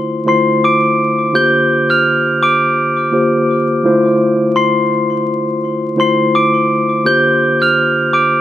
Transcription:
0.00 0.25 D3 medium
0.00 0.25 A3 medium
0.00 0.26 E4 loud
0.00 0.26 F4 medium
0.00 0.27 C5 loud
0.25 1.25 D3 medium
0.25 1.25 A3 medium
0.25 1.25 E4 medium
0.25 1.26 F4 medium
0.25 1.26 C5 medium
0.25 0.45 C6 medium
0.29 0.46 C7 medium
0.64 0.96 D6 medium
0.64 0.96 D7 medium
1.33 2.65 D3 medium
1.33 2.66 A#3 medium
1.33 2.66 F4 medium
1.33 2.66 G4 medium
1.33 2.67 C5 medium
1.33 1.87 G6 medium
1.33 1.87 G7 medium
1.90 2.39 F6 medium
1.90 2.39 F7 medium
2.43 3.65 D6 medium
2.43 3.65 D7 medium
3.11 3.82 D3 medium
3.11 3.84 A#3 medium
3.11 3.84 F4 medium
3.11 3.85 G4 medium
3.11 3.85 C5 medium
3.84 5.16 D3 medium
3.84 5.16 A3 medium
3.84 5.16 E4 medium
3.84 5.17 F4 medium
3.84 5.17 C5 loud
4.56 5.08 C6 medium
4.56 5.08 C7 medium
5.96 6.96 D3 medium
5.96 6.96 A3 medium
5.96 6.97 E4 medium
5.96 6.97 F4 medium
5.96 6.97 C5 medium
5.96 6.17 C6 medium
6.01 6.18 C7 medium
6.35 6.67 D6 medium
6.35 6.68 D7 medium
7.04 8.37 D3 medium
7.04 8.37 A#3 medium
7.04 8.37 F4 medium
7.04 8.38 G4 medium
7.04 8.38 C5 medium
7.04 7.58 G6 medium
7.04 7.59 G7 medium
7.62 8.10 F6 medium
7.62 8.11 F7 medium
8.13 8.41 D6 medium
8.13 8.41 D7 medium

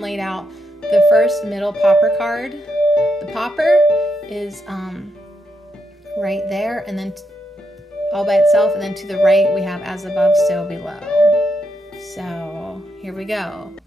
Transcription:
0.00 0.18 C4 medium
0.00 1.13 E4 soft
0.00 0.49 G4 medium
0.19 0.75 G3 medium
0.19 4.51 C4 medium
0.50 0.82 G4 soft
0.82 1.12 D5 loud
1.11 1.67 C3 medium
1.11 1.44 A4 loud
1.46 1.74 G4 medium
1.74 2.04 D5 loud
2.04 2.59 G3 medium
2.04 2.37 A4 medium
2.36 2.66 G4 loud
2.67 2.97 D5 medium
2.96 3.52 C3 medium
2.96 3.27 A4 loud
3.28 3.58 G4 loud
3.60 3.90 D5 loud
3.89 4.45 G3 medium
3.89 4.20 A4 loud
4.23 4.52 G4 medium
4.53 5.73 F4 medium
4.83 5.38 G2 medium
5.15 5.44 G3 soft
5.45 5.73 G3 soft
5.74 6.29 G3 medium
5.74 7.58 F4 medium
6.04 7.89 D5 medium
6.37 6.67 B4 soft
6.67 7.22 G2 medium
6.67 7.28 B4 medium
7.29 8.48 B4 soft
7.57 8.14 G3 medium
7.57 8.48 F4 soft
7.91 8.21 D5 medium
8.22 8.52 D5 loud
8.50 9.06 F3 medium
8.50 8.84 A4 loud
8.83 9.12 G4 loud
9.12 9.44 D5 loud
9.44 9.99 C4 medium
9.44 9.75 A4 medium
9.76 10.06 G4 loud
10.08 10.38 D5 medium
10.37 10.92 F3 medium
10.37 10.68 A4 medium
10.70 11.00 G4 loud
11.02 11.31 D5 loud
11.32 11.86 C4 medium
11.32 11.62 A4 loud
11.62 11.91 G4 medium
11.92 13.15 G4 loud
12.23 12.78 C3 medium
12.23 12.53 E4 medium
12.55 12.84 E4 soft
12.85 13.15 E4 soft
13.15 13.71 G3 medium
13.15 13.79 E4 medium
13.46 13.76 C5 soft

